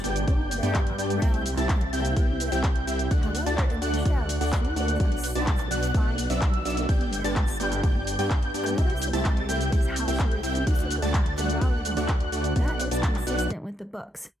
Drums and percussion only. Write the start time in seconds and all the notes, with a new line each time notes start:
0.04 open hi-hat, cabasa
0.16 closed hi-hat, cabasa
0.28 kick, closed hi-hat, cabasa
0.51 open hi-hat, cabasa
0.63 closed hi-hat, cabasa
0.75 kick, clap, closed hi-hat, cabasa
0.87 closed hi-hat
0.98 open hi-hat, cabasa
1.10 closed hi-hat, cabasa
1.22 kick, closed hi-hat, cabasa
1.34 closed hi-hat
1.46 open hi-hat, cabasa
1.58 closed hi-hat, cabasa
1.69 kick, clap, closed hi-hat, cabasa
1.81 closed hi-hat
1.93 open hi-hat, cabasa
2.05 closed hi-hat, cabasa
2.17 kick, closed hi-hat, cabasa
2.40 open hi-hat, cabasa
2.52 closed hi-hat, cabasa
2.64 kick, clap, closed hi-hat, cabasa
2.76 closed hi-hat
2.87 open hi-hat, cabasa
2.99 closed hi-hat, cabasa
3.11 kick, closed hi-hat, cabasa
3.23 closed hi-hat
3.35 open hi-hat, cabasa
3.46 closed hi-hat, cabasa
3.58 kick, clap, closed hi-hat, cabasa
3.70 closed hi-hat
3.82 open hi-hat, cabasa
3.94 closed hi-hat, cabasa
4.05 kick, closed hi-hat, cabasa
4.29 open hi-hat, cabasa
4.41 closed hi-hat, cabasa
4.53 kick, clap, closed hi-hat, cabasa
4.65 closed hi-hat
4.76 open hi-hat, cabasa
4.88 closed hi-hat, cabasa
5.00 kick, closed hi-hat, cabasa
5.12 closed hi-hat
5.24 open hi-hat, cabasa
5.35 closed hi-hat, cabasa
5.47 kick, clap, closed hi-hat, cabasa
5.59 clap, closed hi-hat
5.71 open hi-hat, cabasa
5.83 closed hi-hat, cabasa
5.94 kick, closed hi-hat, cabasa
6.18 open hi-hat, cabasa
6.30 closed hi-hat, cabasa
6.42 kick, clap, closed hi-hat, cabasa
6.54 closed hi-hat
6.65 open hi-hat, cabasa
6.77 closed hi-hat, cabasa
6.89 kick, closed hi-hat, cabasa
7.01 closed hi-hat
7.13 open hi-hat, cabasa
7.24 closed hi-hat, cabasa
7.36 kick, clap, closed hi-hat, cabasa
7.48 closed hi-hat
7.60 open hi-hat, cabasa
7.72 closed hi-hat, cabasa
7.83 kick, closed hi-hat, cabasa
8.07 open hi-hat, cabasa
8.19 closed hi-hat, cabasa
8.30 kick, clap, closed hi-hat, cabasa
8.43 closed hi-hat
8.54 open hi-hat, cabasa
8.66 closed hi-hat, cabasa
8.78 kick, closed hi-hat, cabasa
8.90 closed hi-hat
9.02 open hi-hat, cabasa
9.13 closed hi-hat, cabasa
9.25 kick, clap, closed hi-hat, cabasa
9.37 closed hi-hat
9.49 open hi-hat, cabasa
9.61 closed hi-hat, cabasa
9.72 kick, closed hi-hat, cabasa
9.96 open hi-hat, cabasa
10.08 closed hi-hat, cabasa
10.19 kick, clap, closed hi-hat, cabasa
10.31 closed hi-hat
10.43 open hi-hat, cabasa
10.55 closed hi-hat, cabasa
10.67 kick, closed hi-hat, cabasa
10.79 closed hi-hat
10.91 open hi-hat, cabasa
11.02 closed hi-hat, cabasa
11.14 kick, clap, closed hi-hat, cabasa
11.26 closed hi-hat
11.38 open hi-hat, cabasa
11.50 closed hi-hat, cabasa
11.61 kick, closed hi-hat, cabasa
11.85 open hi-hat, cabasa
11.97 closed hi-hat, cabasa
12.08 kick, clap, closed hi-hat, cabasa
12.20 closed hi-hat
12.32 open hi-hat, cabasa
12.44 closed hi-hat, cabasa
12.56 kick, closed hi-hat, cabasa
12.68 closed hi-hat
12.80 open hi-hat, cabasa
12.91 closed hi-hat, cabasa
13.03 kick, clap, closed hi-hat, cabasa
13.15 clap, closed hi-hat
13.27 open hi-hat, cabasa
13.39 closed hi-hat, cabasa
13.50 kick, closed hi-hat